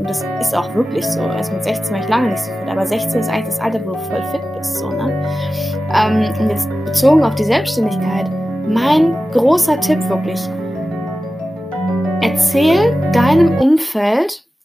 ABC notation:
X:1
M:6/4
L:1/8
Q:1/4=185
K:Glyd
V:1 name="Marimba"
f c e c z2 e A e c e A | f c e c z2 e A e c e A | f c d c z G d B d c d B | f c d c z G d B d c d B |
f c e c z G e A e c e A | f c e c z G e A e c e A | f c d c f G d B d c d B |]
V:2 name="Grand piano"
G F z F C A C F A z3 | G F z F C A C F A z3 | G F z F C B C F B z2 B | G F z F C B C F B z2 B |
G F z F C A C F A z2 A | G F z F C A C F A z2 A | B G F D F C B C F B F c |]
V:3 name="Marimba"
z C z4 E, z3 C z | z C z4 E, z3 C z | z C z4 D, z3 C z | z C z4 D, z3 C z |
F, C z4 E, z3 C z | F, C z4 E, z3 C z | F, C z4 D, z F, z C z |]
V:4 name="Cello" clef=bass
A,,12- | A,,12 | G,,12- | G,,12 |
A,,12- | A,,12 | G,,12 |]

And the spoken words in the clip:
Und das ist auch wirklich so. Also mit 16 war ich lange nicht so fit, aber 16 ist eigentlich das Alter, wo du voll fit bist, so, ne? Ähm, und jetzt bezogen auf die Selbstständigkeit, mein großer Tipp wirklich, erzähl deinem Umfeld